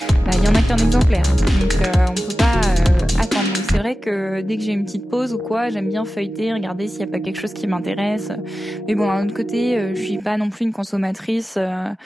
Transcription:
0.00 3.74 D#4 medium
0.00 3.77 D#4 medium
0.00 3.77 G#4 medium
0.00 3.78 A#4 medium
0.00 3.81 C#5 medium
0.00 3.74 F5 medium
0.09 0.30 D#1 medium
0.09 kick loud
0.09 closed hi-hat medium
0.09 shaker soft
0.32 0.67 D#1 loud
0.32 open hi-hat loud
0.32 shaker medium
0.46 closed hi-hat medium
0.46 shaker soft
0.55 kick loud
0.55 snare loud
0.55 closed hi-hat medium
0.55 shaker soft
0.69 0.90 D#1 loud
0.69 closed hi-hat soft
0.78 open hi-hat loud
0.78 shaker medium
0.92 1.13 D#1 loud
0.92 closed hi-hat medium
0.92 shaker soft
1.01 kick loud
1.01 closed hi-hat medium
1.01 shaker soft
1.15 1.36 C#2 loud
1.15 closed hi-hat soft
1.24 open hi-hat loud
1.24 shaker medium
1.38 1.46 F#1 loud
1.38 closed hi-hat soft
1.38 shaker soft
1.47 1.82 D#1 loud
1.47 kick loud
1.47 snare loud
1.47 closed hi-hat medium
1.47 shaker soft
1.61 2.15 A#4 medium
1.61 closed hi-hat soft
1.70 finger snap medium
1.70 open hi-hat loud
1.70 shaker medium
1.84 finger snap medium
1.84 closed hi-hat soft
1.84 shaker soft
1.94 kick loud
1.94 closed hi-hat medium
1.94 shaker soft
2.07 closed hi-hat soft
2.17 2.51 G#4 medium
2.17 open hi-hat loud
2.17 shaker medium
2.30 closed hi-hat medium
2.30 shaker soft
2.39 kick loud
2.39 snare loud
2.39 closed hi-hat medium
2.39 shaker soft
2.53 2.84 D#1 loud
2.53 2.86 F#4 medium
2.53 closed hi-hat soft
2.63 open hi-hat loud
2.63 shaker medium
2.76 closed hi-hat medium
2.76 shaker soft
2.86 3.20 D#1 loud
2.86 kick loud
2.86 closed hi-hat medium
2.86 shaker soft
2.99 closed hi-hat soft
3.09 open hi-hat loud
3.09 shaker medium
3.22 closed hi-hat soft
3.22 shaker soft
3.31 snare loud
3.31 closed hi-hat medium
3.31 shaker soft
3.46 closed hi-hat soft
3.55 finger snap medium
3.55 open hi-hat loud
3.55 shaker medium
3.69 3.77 D#1 loud
3.69 finger snap medium
3.69 closed hi-hat soft
3.69 shaker soft
3.78 10.20 D#4 medium
3.78 10.20 F#4 medium
3.78 10.20 F5 medium
3.78 closed hi-hat medium
3.78 crash medium
4.15 closed hi-hat soft
4.24 closed hi-hat medium
4.47 10.20 A#4 medium
4.61 closed hi-hat soft
4.70 closed hi-hat medium
4.94 closed hi-hat soft
5.07 closed hi-hat soft
5.17 10.20 F5 medium
5.17 closed hi-hat medium
5.30 5.84 A#4 medium
5.40 finger snap medium
5.53 finger snap medium
5.53 closed hi-hat soft
5.63 closed hi-hat medium
5.86 6.51 A#4 medium
6.00 closed hi-hat soft
6.09 closed hi-hat medium
6.46 closed hi-hat soft
6.55 closed hi-hat medium
6.78 closed hi-hat soft
6.92 closed hi-hat soft
7.01 closed hi-hat medium
7.24 finger snap medium
7.38 finger snap medium
7.38 closed hi-hat soft
7.47 closed hi-hat medium
7.84 closed hi-hat soft
7.94 closed hi-hat medium
8.30 closed hi-hat soft
8.40 closed hi-hat medium
8.63 closed hi-hat soft
8.76 closed hi-hat soft
8.86 closed hi-hat medium
8.99 9.53 A#4 medium
9.09 finger snap medium
9.22 finger snap medium
9.22 closed hi-hat soft
9.32 closed hi-hat medium
9.55 9.89 G#4 medium
9.69 closed hi-hat soft
9.78 closed hi-hat medium
9.92 10.20 F#4 medium
10.15 closed hi-hat soft

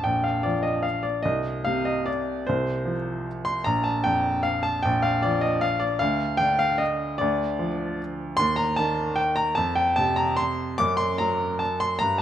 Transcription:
0.00 0.53 F2 soft
0.00 0.24 G5 medium
0.05 1.22 A#1 soft
0.24 0.44 F5 medium
0.43 1.26 F3 soft
0.43 0.64 D5 medium
0.63 0.84 D#5 medium
0.83 1.04 F5 medium
1.03 1.24 D5 medium
1.23 2.44 C2 soft
1.23 1.65 D#5 medium
1.65 2.94 C3 soft
1.65 1.86 F5 medium
1.85 2.07 D#5 medium
2.06 2.46 D5 medium
2.47 3.64 C2 medium
2.47 3.26 C5 medium
2.85 3.66 F3 soft
3.45 3.65 C6 medium
3.64 4.81 A#1 medium
3.64 3.84 A#5 medium
3.84 4.04 A5 medium
4.04 5.32 F2 soft
4.04 4.44 G5 medium
4.43 4.64 F5 medium
4.63 4.84 A5 medium
4.83 5.98 A#1 medium
4.83 5.03 G5 medium
5.02 5.23 F5 medium
5.22 6.02 F3 soft
5.22 5.43 D5 medium
5.41 5.62 D#5 medium
5.61 5.81 F5 medium
5.80 6.00 D5 medium
5.99 7.17 D2 medium
5.99 6.39 F5 medium
6.37 7.66 D3 soft
6.37 6.59 G5 medium
6.59 6.80 F5 medium
6.78 7.19 D#5 medium
7.18 8.36 D2 medium
7.18 7.98 D5 medium
7.59 8.39 F3 soft
8.37 9.54 D#2 medium
8.37 8.57 C6 loud
8.56 8.77 A#5 medium
8.76 9.58 D#3 soft
8.76 9.17 A5 medium
9.16 9.37 G5 medium
9.36 9.56 A#5 medium
9.55 10.76 F2 medium
9.55 9.76 A5 medium
9.75 9.97 G5 medium
9.96 10.80 C3 soft
9.96 10.17 A5 medium
10.16 10.38 A#5 medium
10.37 10.79 C6 medium
10.78 11.96 F#2 medium
10.78 10.99 D6 medium
10.97 11.19 C6 medium
11.18 12.00 F#3 soft
11.18 11.60 A#5 medium
11.59 11.80 A5 medium
11.80 12.00 C6 medium
11.99 12.21 G2 medium
11.99 12.19 A#5 medium

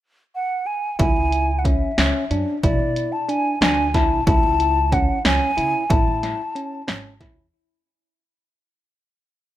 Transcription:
0.35 0.68 F#5 medium
0.66 1.00 G#5 medium
0.99 1.12 C#2 medium
0.99 1.50 E4 medium
0.99 1.60 G#5 medium
0.99 kick medium
0.99 closed hi-hat medium
1.16 1.79 C#2 medium
1.32 closed hi-hat medium
1.59 1.67 F#5 soft
1.65 1.90 C#4 medium
1.65 2.31 E5 medium
1.65 kick medium
1.65 closed hi-hat medium
1.98 2.10 C#2 medium
1.98 2.23 C#4 medium
1.98 snare medium
1.98 closed hi-hat medium
2.31 2.43 F#2 medium
2.31 2.56 D4 medium
2.31 closed hi-hat medium
2.63 2.76 B1 medium
2.63 3.14 E4 medium
2.63 3.14 D5 medium
2.63 kick medium
2.63 closed hi-hat medium
2.79 3.05 B2 medium
2.96 closed hi-hat medium
3.12 3.31 A5 medium
3.29 3.54 D4 medium
3.29 3.62 G#5 medium
3.29 closed hi-hat medium
3.61 4.10 D2 medium
3.61 3.87 D4 medium
3.61 3.96 G#5 medium
3.61 snare medium
3.61 closed hi-hat medium
3.94 4.20 E4 medium
3.94 4.27 A5 medium
3.94 kick medium
3.94 snare soft
3.94 closed hi-hat medium
4.10 4.23 B1 medium
4.27 4.40 C#2 medium
4.27 4.78 E4 medium
4.27 4.94 A5 loud
4.27 kick loud
4.27 closed hi-hat medium
4.43 5.06 C#2 medium
4.60 closed hi-hat medium
4.92 5.17 C#4 medium
4.92 5.25 F#5 medium
4.92 kick medium
4.92 closed hi-hat medium
5.25 5.38 C#2 medium
5.25 5.50 C#4 medium
5.25 5.93 G#5 loud
5.25 snare medium
5.25 closed hi-hat medium
5.57 5.70 C#3 medium
5.57 5.83 E4 medium
5.57 closed hi-hat medium
5.90 6.03 A1 medium
5.90 6.41 E4 medium
5.90 7.21 A5 medium
5.90 kick loud
5.90 closed hi-hat medium
6.07 6.32 A2 medium
6.23 snare soft
6.23 closed hi-hat medium
6.55 6.81 C#4 medium
6.55 closed hi-hat medium
6.88 7.37 G#1 medium
6.88 7.13 C#4 medium
6.88 snare loud
6.88 closed hi-hat medium
7.21 7.46 E4 medium
7.21 kick medium
7.21 snare soft
7.21 closed hi-hat medium
7.37 7.50 E2 medium

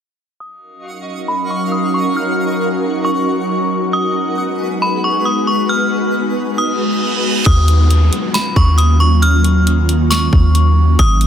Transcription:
0.40 3.90 F#3 medium
0.40 3.90 C#4 medium
0.40 3.90 D#4 medium
0.40 3.90 F#4 medium
0.40 3.90 A#4 loud
0.40 3.90 D#5 medium
0.40 2.15 F5 medium
0.40 3.90 C#6 medium
0.40 0.82 D#6 loud
1.28 1.49 B5 medium
1.50 1.71 C#6 medium
1.72 1.93 D#6 medium
1.94 2.15 C#6 medium
2.17 7.42 F#5 medium
2.17 2.58 F6 medium
3.05 3.89 C#6 medium
3.93 7.43 G#3 medium
3.93 7.43 B3 medium
3.93 7.43 D#4 medium
3.93 7.43 F#4 medium
3.93 7.43 G#4 medium
3.93 7.43 B4 medium
3.93 7.43 B5 medium
3.93 4.35 D#6 loud
4.82 5.03 B5 medium
5.04 5.25 C#6 medium
5.25 5.46 D#6 medium
5.47 5.68 C#6 medium
5.69 6.11 F6 loud
6.58 7.00 D#6 medium
6.58 reverse cymbal medium
7.46 8.10 D#2 loud
7.46 11.27 D#3 medium
7.46 11.27 F#3 medium
7.46 10.96 A#3 medium
7.46 10.95 C#4 medium
7.46 10.95 F4 loud
7.46 7.88 D#6 medium
7.46 kick loud
7.46 closed hi-hat medium
7.46 downlifter medium
7.68 closed hi-hat medium
7.91 closed hi-hat medium
8.13 closed hi-hat medium
8.34 8.55 B5 medium
8.34 snare loud
8.34 closed hi-hat medium
8.56 10.29 D#2 loud
8.56 8.77 C#6 medium
8.56 kick loud
8.78 8.99 D#6 medium
8.78 closed hi-hat medium
9.00 9.21 C#6 medium
9.22 9.64 F6 loud
9.22 closed hi-hat medium
9.44 closed hi-hat medium
9.67 closed hi-hat medium
9.89 closed hi-hat medium
10.10 10.95 C#6 medium
10.10 snare loud
10.10 closed hi-hat medium
10.33 10.96 D#2 loud
10.33 kick medium
10.55 closed hi-hat medium
10.99 11.27 G#1 loud
10.99 11.27 G#3 medium
10.99 11.27 B3 medium
10.99 11.27 F#4 loud
10.99 11.27 D#6 loud
10.99 kick loud
10.99 closed hi-hat medium
11.21 closed hi-hat medium

